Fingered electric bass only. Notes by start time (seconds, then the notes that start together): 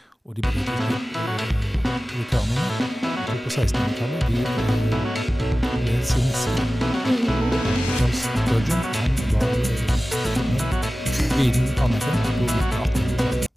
4.21 B1
4.58 A1
4.92 B1
5.40 B1
5.76 B1
6.10 B1
6.46 A1
6.81 B1
7.28 B1
7.65 F#1
7.99 B1
8.36 A1
8.70 B1
9.18 B1
9.54 B1
9.89 B1
10.25 A1
10.60 B1
11.06 B1
11.43 B1
11.77 B1
12.13 A1
12.47 B1
12.95 B1
13.31 B1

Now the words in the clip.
og de britiske eh, puritanerne utover på 1600-tallet, de eh, ble sionister. Mhm. Og Charles Spurgeon han var eh, forkynner, viden anerkjent, på midten av 1800-tallet.